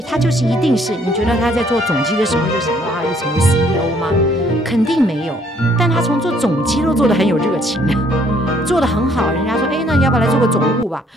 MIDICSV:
0, 0, Header, 1, 12, 480
1, 0, Start_track
1, 0, Key_signature, -2, "major"
1, 0, Tempo, 357995
1, 221, Time_signature, 3, 2, 24, 8
1, 4542, Tempo, 363636
1, 10782, Tempo, 356718
1, 14433, End_track
2, 0, Start_track
2, 0, Title_t, "Flute section"
2, 0, Program_c, 0, 73
2, 7915, Note_on_c, 0, 82, 48
2, 8001, Note_off_c, 0, 82, 0
2, 8401, Note_on_c, 0, 82, 42
2, 8487, Note_off_c, 0, 82, 0
2, 9350, Note_on_c, 0, 82, 45
2, 9435, Note_off_c, 0, 82, 0
2, 9821, Note_on_c, 0, 82, 44
2, 9908, Note_off_c, 0, 82, 0
2, 10773, Note_on_c, 0, 84, 52
2, 10860, Note_off_c, 0, 84, 0
2, 11259, Note_on_c, 0, 84, 41
2, 11345, Note_off_c, 0, 84, 0
2, 12218, Note_on_c, 0, 84, 51
2, 12305, Note_off_c, 0, 84, 0
2, 12708, Note_on_c, 0, 84, 45
2, 12794, Note_off_c, 0, 84, 0
2, 13665, Note_on_c, 0, 84, 55
2, 13751, Note_off_c, 0, 84, 0
2, 14135, Note_on_c, 0, 84, 45
2, 14222, Note_off_c, 0, 84, 0
2, 14433, End_track
3, 0, Start_track
3, 0, Title_t, "Celesta"
3, 0, Program_c, 1, 8
3, 97, Note_on_c, 1, 76, 43
3, 210, Note_off_c, 1, 76, 0
3, 215, Note_on_c, 1, 74, 52
3, 550, Note_off_c, 1, 74, 0
3, 579, Note_on_c, 1, 76, 53
3, 690, Note_off_c, 1, 76, 0
3, 699, Note_on_c, 1, 78, 54
3, 921, Note_off_c, 1, 78, 0
3, 1421, Note_on_c, 1, 79, 57
3, 1529, Note_off_c, 1, 79, 0
3, 1538, Note_on_c, 1, 81, 50
3, 1647, Note_off_c, 1, 81, 0
3, 1658, Note_on_c, 1, 82, 56
3, 2102, Note_off_c, 1, 82, 0
3, 2131, Note_on_c, 1, 86, 78
3, 2355, Note_off_c, 1, 86, 0
3, 2382, Note_on_c, 1, 89, 75
3, 2601, Note_off_c, 1, 89, 0
3, 2621, Note_on_c, 1, 86, 64
3, 2954, Note_off_c, 1, 86, 0
3, 2984, Note_on_c, 1, 84, 56
3, 3092, Note_off_c, 1, 84, 0
3, 3104, Note_on_c, 1, 82, 72
3, 3324, Note_off_c, 1, 82, 0
3, 3354, Note_on_c, 1, 84, 76
3, 3570, Note_off_c, 1, 84, 0
3, 3597, Note_on_c, 1, 82, 72
3, 3811, Note_off_c, 1, 82, 0
3, 3828, Note_on_c, 1, 81, 70
3, 4046, Note_off_c, 1, 81, 0
3, 4079, Note_on_c, 1, 82, 52
3, 4293, Note_off_c, 1, 82, 0
3, 4307, Note_on_c, 1, 84, 67
3, 4529, Note_off_c, 1, 84, 0
3, 4540, Note_on_c, 1, 82, 71
3, 4875, Note_off_c, 1, 82, 0
3, 4902, Note_on_c, 1, 79, 59
3, 5008, Note_on_c, 1, 77, 49
3, 5012, Note_off_c, 1, 79, 0
3, 5236, Note_off_c, 1, 77, 0
3, 5249, Note_on_c, 1, 81, 56
3, 5477, Note_off_c, 1, 81, 0
3, 5492, Note_on_c, 1, 79, 46
3, 5834, Note_off_c, 1, 79, 0
3, 5865, Note_on_c, 1, 77, 40
3, 5978, Note_off_c, 1, 77, 0
3, 5993, Note_on_c, 1, 75, 47
3, 6443, Note_off_c, 1, 75, 0
3, 6470, Note_on_c, 1, 74, 38
3, 6924, Note_off_c, 1, 74, 0
3, 6947, Note_on_c, 1, 79, 53
3, 7178, Note_off_c, 1, 79, 0
3, 7212, Note_on_c, 1, 77, 38
3, 7432, Note_off_c, 1, 77, 0
3, 7442, Note_on_c, 1, 89, 76
3, 7664, Note_off_c, 1, 89, 0
3, 7674, Note_on_c, 1, 86, 67
3, 7899, Note_off_c, 1, 86, 0
3, 7913, Note_on_c, 1, 84, 78
3, 8138, Note_off_c, 1, 84, 0
3, 8151, Note_on_c, 1, 82, 71
3, 8376, Note_off_c, 1, 82, 0
3, 8400, Note_on_c, 1, 86, 65
3, 8731, Note_off_c, 1, 86, 0
3, 8756, Note_on_c, 1, 84, 69
3, 8866, Note_off_c, 1, 84, 0
3, 8868, Note_on_c, 1, 82, 70
3, 9535, Note_off_c, 1, 82, 0
3, 9587, Note_on_c, 1, 81, 66
3, 9809, Note_off_c, 1, 81, 0
3, 9826, Note_on_c, 1, 81, 72
3, 10047, Note_off_c, 1, 81, 0
3, 10058, Note_on_c, 1, 79, 53
3, 10283, Note_off_c, 1, 79, 0
3, 10300, Note_on_c, 1, 91, 78
3, 10524, Note_off_c, 1, 91, 0
3, 10545, Note_on_c, 1, 87, 69
3, 10765, Note_off_c, 1, 87, 0
3, 10783, Note_on_c, 1, 86, 70
3, 11005, Note_off_c, 1, 86, 0
3, 11019, Note_on_c, 1, 84, 73
3, 11243, Note_off_c, 1, 84, 0
3, 11257, Note_on_c, 1, 87, 68
3, 11593, Note_off_c, 1, 87, 0
3, 11623, Note_on_c, 1, 86, 66
3, 11731, Note_on_c, 1, 84, 74
3, 11733, Note_off_c, 1, 86, 0
3, 12407, Note_off_c, 1, 84, 0
3, 12455, Note_on_c, 1, 82, 68
3, 12682, Note_off_c, 1, 82, 0
3, 12700, Note_on_c, 1, 84, 70
3, 12924, Note_off_c, 1, 84, 0
3, 13184, Note_on_c, 1, 89, 86
3, 13405, Note_off_c, 1, 89, 0
3, 13413, Note_on_c, 1, 87, 73
3, 13639, Note_off_c, 1, 87, 0
3, 13652, Note_on_c, 1, 86, 87
3, 13879, Note_off_c, 1, 86, 0
3, 13897, Note_on_c, 1, 84, 85
3, 14122, Note_off_c, 1, 84, 0
3, 14140, Note_on_c, 1, 87, 68
3, 14433, Note_off_c, 1, 87, 0
3, 14433, End_track
4, 0, Start_track
4, 0, Title_t, "Violin section"
4, 0, Program_c, 2, 48
4, 693, Note_on_c, 2, 83, 49
4, 702, Note_on_c, 2, 78, 55
4, 1051, Note_off_c, 2, 83, 0
4, 1055, Note_off_c, 2, 78, 0
4, 1168, Note_on_c, 2, 78, 59
4, 1171, Note_on_c, 2, 83, 59
4, 1527, Note_off_c, 2, 78, 0
4, 1528, Note_off_c, 2, 83, 0
4, 2131, Note_on_c, 2, 77, 65
4, 2131, Note_on_c, 2, 82, 62
4, 2489, Note_off_c, 2, 77, 0
4, 2489, Note_off_c, 2, 82, 0
4, 2608, Note_on_c, 2, 77, 68
4, 2614, Note_on_c, 2, 82, 68
4, 2969, Note_off_c, 2, 77, 0
4, 2972, Note_off_c, 2, 82, 0
4, 3580, Note_on_c, 2, 75, 67
4, 3586, Note_on_c, 2, 84, 66
4, 3936, Note_off_c, 2, 75, 0
4, 3939, Note_off_c, 2, 84, 0
4, 4062, Note_on_c, 2, 84, 62
4, 4064, Note_on_c, 2, 75, 61
4, 4419, Note_off_c, 2, 84, 0
4, 4420, Note_off_c, 2, 75, 0
4, 5020, Note_on_c, 2, 74, 59
4, 5022, Note_on_c, 2, 82, 59
4, 5376, Note_off_c, 2, 74, 0
4, 5377, Note_off_c, 2, 82, 0
4, 5508, Note_on_c, 2, 75, 56
4, 5514, Note_on_c, 2, 81, 50
4, 5866, Note_off_c, 2, 75, 0
4, 5869, Note_off_c, 2, 81, 0
4, 6476, Note_on_c, 2, 81, 56
4, 6582, Note_off_c, 2, 81, 0
4, 6854, Note_on_c, 2, 79, 35
4, 6962, Note_on_c, 2, 77, 45
4, 6965, Note_off_c, 2, 79, 0
4, 7059, Note_off_c, 2, 77, 0
4, 7223, Note_on_c, 2, 81, 41
4, 7449, Note_off_c, 2, 81, 0
4, 7928, Note_on_c, 2, 74, 51
4, 8033, Note_off_c, 2, 74, 0
4, 8391, Note_on_c, 2, 74, 55
4, 8496, Note_off_c, 2, 74, 0
4, 9349, Note_on_c, 2, 70, 45
4, 9455, Note_off_c, 2, 70, 0
4, 9821, Note_on_c, 2, 70, 46
4, 9926, Note_off_c, 2, 70, 0
4, 10775, Note_on_c, 2, 70, 48
4, 10882, Note_off_c, 2, 70, 0
4, 11250, Note_on_c, 2, 70, 53
4, 11358, Note_off_c, 2, 70, 0
4, 12215, Note_on_c, 2, 67, 54
4, 12322, Note_off_c, 2, 67, 0
4, 12700, Note_on_c, 2, 67, 51
4, 12808, Note_off_c, 2, 67, 0
4, 13672, Note_on_c, 2, 69, 58
4, 13780, Note_off_c, 2, 69, 0
4, 14142, Note_on_c, 2, 69, 57
4, 14250, Note_off_c, 2, 69, 0
4, 14433, End_track
5, 0, Start_track
5, 0, Title_t, "Violin section"
5, 0, Program_c, 3, 48
5, 0, Note_on_c, 3, 78, 48
5, 212, Note_off_c, 3, 78, 0
5, 221, Note_on_c, 3, 74, 59
5, 1156, Note_off_c, 3, 74, 0
5, 1167, Note_on_c, 3, 78, 57
5, 1649, Note_off_c, 3, 78, 0
5, 1656, Note_on_c, 3, 77, 61
5, 2126, Note_on_c, 3, 79, 61
5, 2134, Note_off_c, 3, 77, 0
5, 2600, Note_off_c, 3, 79, 0
5, 2615, Note_on_c, 3, 77, 67
5, 3086, Note_off_c, 3, 77, 0
5, 3100, Note_on_c, 3, 75, 74
5, 4041, Note_off_c, 3, 75, 0
5, 4061, Note_on_c, 3, 79, 76
5, 5002, Note_off_c, 3, 79, 0
5, 5024, Note_on_c, 3, 74, 60
5, 5491, Note_off_c, 3, 74, 0
5, 5513, Note_on_c, 3, 72, 55
5, 5982, Note_on_c, 3, 70, 45
5, 5984, Note_off_c, 3, 72, 0
5, 7200, Note_off_c, 3, 70, 0
5, 7919, Note_on_c, 3, 77, 46
5, 8024, Note_off_c, 3, 77, 0
5, 8388, Note_on_c, 3, 77, 47
5, 8494, Note_off_c, 3, 77, 0
5, 9332, Note_on_c, 3, 77, 44
5, 9438, Note_off_c, 3, 77, 0
5, 9824, Note_on_c, 3, 77, 48
5, 9929, Note_off_c, 3, 77, 0
5, 10775, Note_on_c, 3, 75, 48
5, 10882, Note_off_c, 3, 75, 0
5, 11260, Note_on_c, 3, 75, 49
5, 11367, Note_off_c, 3, 75, 0
5, 12218, Note_on_c, 3, 75, 50
5, 12326, Note_off_c, 3, 75, 0
5, 12697, Note_on_c, 3, 75, 53
5, 12804, Note_off_c, 3, 75, 0
5, 13665, Note_on_c, 3, 75, 51
5, 13772, Note_off_c, 3, 75, 0
5, 14139, Note_on_c, 3, 75, 57
5, 14247, Note_off_c, 3, 75, 0
5, 14433, End_track
6, 0, Start_track
6, 0, Title_t, "Cor anglais"
6, 0, Program_c, 4, 69
6, 7925, Note_on_c, 4, 74, 52
6, 8096, Note_off_c, 4, 74, 0
6, 8403, Note_on_c, 4, 74, 42
6, 8573, Note_off_c, 4, 74, 0
6, 9352, Note_on_c, 4, 74, 49
6, 9523, Note_off_c, 4, 74, 0
6, 9826, Note_on_c, 4, 74, 46
6, 9998, Note_off_c, 4, 74, 0
6, 10772, Note_on_c, 4, 72, 50
6, 10946, Note_off_c, 4, 72, 0
6, 11249, Note_on_c, 4, 72, 48
6, 11425, Note_off_c, 4, 72, 0
6, 12205, Note_on_c, 4, 72, 51
6, 12382, Note_off_c, 4, 72, 0
6, 12698, Note_on_c, 4, 72, 53
6, 12872, Note_off_c, 4, 72, 0
6, 13656, Note_on_c, 4, 72, 57
6, 13830, Note_off_c, 4, 72, 0
6, 14141, Note_on_c, 4, 72, 47
6, 14315, Note_off_c, 4, 72, 0
6, 14433, End_track
7, 0, Start_track
7, 0, Title_t, "Clarinet"
7, 0, Program_c, 5, 71
7, 7930, Note_on_c, 5, 70, 43
7, 8099, Note_off_c, 5, 70, 0
7, 8410, Note_on_c, 5, 70, 40
7, 8578, Note_off_c, 5, 70, 0
7, 9348, Note_on_c, 5, 70, 48
7, 9520, Note_off_c, 5, 70, 0
7, 9831, Note_on_c, 5, 70, 47
7, 10001, Note_off_c, 5, 70, 0
7, 10781, Note_on_c, 5, 70, 49
7, 10954, Note_off_c, 5, 70, 0
7, 11265, Note_on_c, 5, 70, 48
7, 11437, Note_off_c, 5, 70, 0
7, 12221, Note_on_c, 5, 67, 46
7, 12395, Note_off_c, 5, 67, 0
7, 12696, Note_on_c, 5, 67, 48
7, 12870, Note_off_c, 5, 67, 0
7, 13656, Note_on_c, 5, 69, 55
7, 13829, Note_off_c, 5, 69, 0
7, 14136, Note_on_c, 5, 69, 56
7, 14311, Note_off_c, 5, 69, 0
7, 14433, End_track
8, 0, Start_track
8, 0, Title_t, "Viola section"
8, 0, Program_c, 6, 48
8, 118, Note_on_c, 6, 64, 63
8, 224, Note_on_c, 6, 62, 65
8, 227, Note_off_c, 6, 64, 0
8, 332, Note_off_c, 6, 62, 0
8, 599, Note_on_c, 6, 64, 53
8, 642, Note_off_c, 6, 64, 0
8, 699, Note_on_c, 6, 66, 59
8, 932, Note_off_c, 6, 66, 0
8, 1411, Note_on_c, 6, 67, 71
8, 1459, Note_off_c, 6, 67, 0
8, 1537, Note_on_c, 6, 69, 65
8, 1646, Note_on_c, 6, 70, 81
8, 1652, Note_off_c, 6, 69, 0
8, 1685, Note_off_c, 6, 70, 0
8, 1738, Note_on_c, 6, 72, 67
8, 1835, Note_off_c, 6, 72, 0
8, 1835, Note_on_c, 6, 70, 83
8, 2130, Note_on_c, 6, 74, 82
8, 2131, Note_off_c, 6, 70, 0
8, 2363, Note_on_c, 6, 77, 81
8, 2371, Note_off_c, 6, 74, 0
8, 2602, Note_on_c, 6, 74, 81
8, 2603, Note_off_c, 6, 77, 0
8, 2961, Note_off_c, 6, 74, 0
8, 2969, Note_on_c, 6, 72, 73
8, 3019, Note_off_c, 6, 72, 0
8, 3084, Note_on_c, 6, 70, 107
8, 3183, Note_off_c, 6, 70, 0
8, 3324, Note_on_c, 6, 72, 84
8, 3567, Note_off_c, 6, 72, 0
8, 3570, Note_on_c, 6, 70, 72
8, 3667, Note_off_c, 6, 70, 0
8, 3809, Note_on_c, 6, 69, 77
8, 3906, Note_off_c, 6, 69, 0
8, 4050, Note_on_c, 6, 70, 78
8, 4148, Note_off_c, 6, 70, 0
8, 4293, Note_on_c, 6, 72, 77
8, 4391, Note_off_c, 6, 72, 0
8, 4543, Note_on_c, 6, 70, 96
8, 4894, Note_off_c, 6, 70, 0
8, 4918, Note_on_c, 6, 67, 66
8, 4962, Note_off_c, 6, 67, 0
8, 5017, Note_on_c, 6, 65, 59
8, 5113, Note_off_c, 6, 65, 0
8, 5258, Note_on_c, 6, 69, 72
8, 5494, Note_off_c, 6, 69, 0
8, 5503, Note_on_c, 6, 67, 61
8, 5866, Note_off_c, 6, 67, 0
8, 5873, Note_on_c, 6, 65, 61
8, 5979, Note_on_c, 6, 63, 76
8, 5991, Note_off_c, 6, 65, 0
8, 6085, Note_off_c, 6, 63, 0
8, 6376, Note_on_c, 6, 63, 26
8, 6469, Note_on_c, 6, 62, 42
8, 6472, Note_off_c, 6, 63, 0
8, 6958, Note_off_c, 6, 62, 0
8, 7922, Note_on_c, 6, 70, 45
8, 8027, Note_off_c, 6, 70, 0
8, 8392, Note_on_c, 6, 70, 48
8, 8498, Note_off_c, 6, 70, 0
8, 9347, Note_on_c, 6, 65, 50
8, 9453, Note_off_c, 6, 65, 0
8, 9826, Note_on_c, 6, 65, 42
8, 9931, Note_off_c, 6, 65, 0
8, 10771, Note_on_c, 6, 60, 48
8, 10879, Note_off_c, 6, 60, 0
8, 11245, Note_on_c, 6, 60, 47
8, 11353, Note_off_c, 6, 60, 0
8, 12224, Note_on_c, 6, 60, 49
8, 12331, Note_off_c, 6, 60, 0
8, 12706, Note_on_c, 6, 60, 58
8, 12813, Note_off_c, 6, 60, 0
8, 13663, Note_on_c, 6, 60, 54
8, 13771, Note_off_c, 6, 60, 0
8, 14138, Note_on_c, 6, 60, 55
8, 14245, Note_off_c, 6, 60, 0
8, 14433, End_track
9, 0, Start_track
9, 0, Title_t, "French horn section"
9, 0, Program_c, 7, 60
9, 7442, Note_on_c, 7, 58, 58
9, 7446, Note_on_c, 7, 62, 60
9, 10250, Note_off_c, 7, 58, 0
9, 10252, Note_off_c, 7, 62, 0
9, 10291, Note_on_c, 7, 58, 51
9, 10294, Note_on_c, 7, 63, 52
9, 11705, Note_off_c, 7, 58, 0
9, 11731, Note_on_c, 7, 55, 57
9, 13123, Note_off_c, 7, 63, 0
9, 13177, Note_off_c, 7, 55, 0
9, 13178, Note_on_c, 7, 63, 56
9, 13184, Note_on_c, 7, 57, 64
9, 14433, Note_off_c, 7, 57, 0
9, 14433, Note_off_c, 7, 63, 0
9, 14433, End_track
10, 0, Start_track
10, 0, Title_t, "Bassoon"
10, 0, Program_c, 8, 70
10, 7927, Note_on_c, 8, 53, 48
10, 8097, Note_off_c, 8, 53, 0
10, 8405, Note_on_c, 8, 53, 38
10, 8575, Note_off_c, 8, 53, 0
10, 9350, Note_on_c, 8, 53, 47
10, 9521, Note_off_c, 8, 53, 0
10, 9825, Note_on_c, 8, 53, 37
10, 9997, Note_off_c, 8, 53, 0
10, 10783, Note_on_c, 8, 51, 41
10, 10955, Note_off_c, 8, 51, 0
10, 11259, Note_on_c, 8, 51, 40
10, 11432, Note_off_c, 8, 51, 0
10, 12222, Note_on_c, 8, 51, 48
10, 12396, Note_off_c, 8, 51, 0
10, 12699, Note_on_c, 8, 51, 46
10, 12873, Note_off_c, 8, 51, 0
10, 13659, Note_on_c, 8, 51, 55
10, 13832, Note_off_c, 8, 51, 0
10, 14141, Note_on_c, 8, 51, 47
10, 14315, Note_off_c, 8, 51, 0
10, 14433, End_track
11, 0, Start_track
11, 0, Title_t, "Cello section"
11, 0, Program_c, 10, 48
11, 208, Note_on_c, 10, 47, 56
11, 591, Note_off_c, 10, 47, 0
11, 1648, Note_on_c, 10, 38, 68
11, 2029, Note_off_c, 10, 38, 0
11, 3098, Note_on_c, 10, 39, 64
11, 3478, Note_off_c, 10, 39, 0
11, 4539, Note_on_c, 10, 41, 67
11, 4918, Note_off_c, 10, 41, 0
11, 5498, Note_on_c, 10, 41, 65
11, 5883, Note_off_c, 10, 41, 0
11, 5983, Note_on_c, 10, 46, 51
11, 6370, Note_off_c, 10, 46, 0
11, 7438, Note_on_c, 10, 46, 62
11, 7838, Note_off_c, 10, 46, 0
11, 8870, Note_on_c, 10, 38, 57
11, 9268, Note_off_c, 10, 38, 0
11, 10303, Note_on_c, 10, 36, 55
11, 10701, Note_off_c, 10, 36, 0
11, 11742, Note_on_c, 10, 39, 59
11, 12141, Note_off_c, 10, 39, 0
11, 13189, Note_on_c, 10, 41, 62
11, 13584, Note_off_c, 10, 41, 0
11, 14433, End_track
12, 0, Start_track
12, 0, Title_t, "Double bass section"
12, 0, Program_c, 11, 48
12, 214, Note_on_c, 11, 35, 60
12, 594, Note_off_c, 11, 35, 0
12, 1650, Note_on_c, 11, 38, 65
12, 2031, Note_off_c, 11, 38, 0
12, 3091, Note_on_c, 11, 39, 69
12, 3474, Note_off_c, 11, 39, 0
12, 4539, Note_on_c, 11, 29, 70
12, 4919, Note_off_c, 11, 29, 0
12, 5498, Note_on_c, 11, 29, 61
12, 5883, Note_off_c, 11, 29, 0
12, 5981, Note_on_c, 11, 34, 51
12, 6368, Note_off_c, 11, 34, 0
12, 7442, Note_on_c, 11, 34, 58
12, 7840, Note_off_c, 11, 34, 0
12, 8865, Note_on_c, 11, 38, 55
12, 9266, Note_off_c, 11, 38, 0
12, 10298, Note_on_c, 11, 36, 56
12, 10698, Note_off_c, 11, 36, 0
12, 11734, Note_on_c, 11, 39, 60
12, 12138, Note_off_c, 11, 39, 0
12, 13178, Note_on_c, 11, 29, 66
12, 13578, Note_off_c, 11, 29, 0
12, 14433, End_track
0, 0, End_of_file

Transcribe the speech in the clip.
他就是一定是你觉得他在做总机的时候，又想到他就成为 CEO 吗？肯定没有。但他从做总机都做得很有热情，嗯，做得很好。人家说：“哎，那你要不要来做个总务吧？